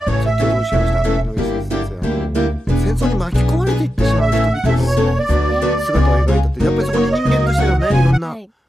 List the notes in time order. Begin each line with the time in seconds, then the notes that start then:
0.07 A1 C#3 E3 A3 C#4 E4 A4 C#5
0.26 E5
0.39 C#3 E3 A3 C#4 E4 A4
0.72 E1 C#3 E3 A3 C#4 E4 A4
1.04 C#3 E3 A3 C#4 E4 A4
1.37 G1 D3 G3 A#3 E4 G4
1.70 D3 G3 A#3 E4 G4
2.02 D2 D3 G3 A#3 E4 G4
2.35 D3 G3 A#3 E4 G4
2.67 E1 E3 B3 D4 G#4 B4
3.00 E3 B3 D4 G#4 B4
3.32 B1 E3 B3 D4 G#4 B4
3.66 E3 B3 D4 G#4 B4
3.98 A1 C#3 E3 A3 C#4 E4 A4 C#5
4.21 E5
4.32 C#3 E3 A3 C#4 E4 A4
4.54 F#5
4.64 E1 C#3 E3 A3 C#4 E4 A4 E5
4.87 C#5
4.97 C#3 E3 A3 C#4 E4 A4
5.18 D5
5.29 D2 D3 F#3 A3 B3 D4 F#4 B4
5.62 D3 F#3 A3 B3 D4 F#4 B4
5.94 C#2 C#3 G#3 B3 F4 G#4
6.28 C#3 G#3 B3 F4 G#4
6.60 F#1 F#3 A#3 C#4 D#4 F#4 A#4
6.82 C#5
6.93 F#3 A#3 C#4 D#4 F#4 A#4
7.13 D#5
7.25 C#2 F#3 A#3 C#4 D#4 F#4 A#4
7.45 F5
7.58 F#3 A#3 C#4 D#4 F#4 A#4 F#5
7.79 D#5
7.90 F1 F3 G#3 B3 C#4 F4 G#4 B4 G#5
8.13 F#5